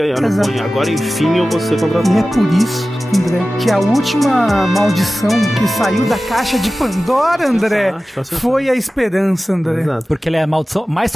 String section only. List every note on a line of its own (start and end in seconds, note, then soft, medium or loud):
0.15 2.32 A2 medium
0.36 2.32 G3 medium
0.36 2.32 C4 medium
1.12 7.51 A4 medium
2.32 4.49 B2 medium
3.07 4.48 F#3 medium
3.28 5.35 D4 medium
4.48 6.64 A2 medium
4.59 6.65 G3 medium
5.22 7.51 C4 medium
6.64 8.81 D3 medium
6.88 8.81 A3 medium
6.94 8.81 F#4 medium
7.54 8.81 E4 medium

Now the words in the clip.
ela Exato. põe, agora enfim eu vou ser contratada. E é por isso, André, que a última maldição que saiu da caixa de Pandora, André, pensar, foi a esperança, André. Exato. Porque ele é a maldição mais